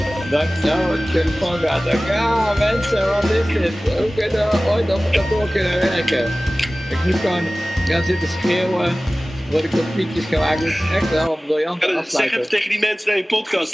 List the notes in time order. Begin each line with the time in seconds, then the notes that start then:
Already playing: G2
0.00 A#5
0.22 G5
0.40 F2, snare, ride
0.62 C2, snare, ride
1.05 E2, snare, ride
1.27 G1, kick, snare, ride
1.52 F5
1.71 B1 A#4 D5 F5, snare, ride
1.91 D2, snare, ride
1.97 F5
2.36 snare, ride
2.57 C2, kick, snare, ride
3.01 snare, ride
3.22 E2, snare, ride
3.65 G2, snare, ride
3.86 G1, kick, snare, ride
4.30 D2, snare, ride
4.50 F2, snare, ride
4.95 E2, snare, ride
5.16 D2 A#5, kick, snare, ride
5.40 G5
5.60 C2, snare, ride
5.81 G1, snare, ride
6.25 B1, snare, ride
6.46 C2, kick, snare, ride
6.71 G5
6.91 E2 C5 E5 G5, snare, ride
7.12 G2, snare, ride
7.16 A#5
7.55 snare, ride
7.77 F2, kick, snare, ride
8.21 snare, ride
8.41 A2, snare, ride
8.85 C3, snare, ride
9.07 C2, kick, snare, ride
9.49 G2, snare, ride
9.71 A#2, snare, ride
10.16 A2, snare, ride
10.36 G2 A#5, kick, snare, ride
10.60 G5
10.79 F2 D5, snare, ride
11.00 C2 C5, snare, ride